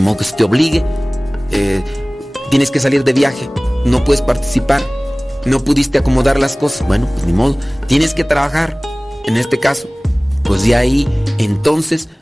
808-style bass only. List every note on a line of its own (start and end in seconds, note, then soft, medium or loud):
0.73 2.10 F1 loud
3.56 3.95 B1 loud
3.97 5.96 F1 loud
5.99 6.38 F1 loud
6.81 9.20 G1 loud
10.05 10.44 C#2 loud
10.46 11.04 G#1 loud
11.06 11.66 G#2 loud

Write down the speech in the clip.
modo que se te obligue. Eh, tienes que salir de viaje, no puedes participar, no pudiste acomodar las cosas, bueno, pues ni modo. Tienes que trabajar, en este caso, pues de ahí entonces